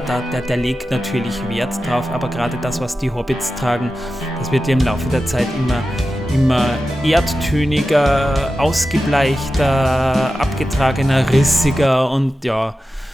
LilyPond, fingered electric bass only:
\new Staff \with { instrumentName = "Fingered electric bass" } { \clef bass \time 4/4 \key e \minor \tempo 4 = 101 r1 | r1 | e,,8 e,,8 r8 g,,4 e,,8 d,4 | e,,8 e,,8 r8 g,,4 e,,8 d,4 |
e,,8 e,,8 r8 g,,8 g,,4 e,,4 | }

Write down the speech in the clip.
da, der, der legt natürlich Wert drauf, aber gerade das, was die Hobbits tragen, das wird ja im Laufe der Zeit immer, immer erdtöniger, ausgebleichter, abgetragener, rissiger und ja,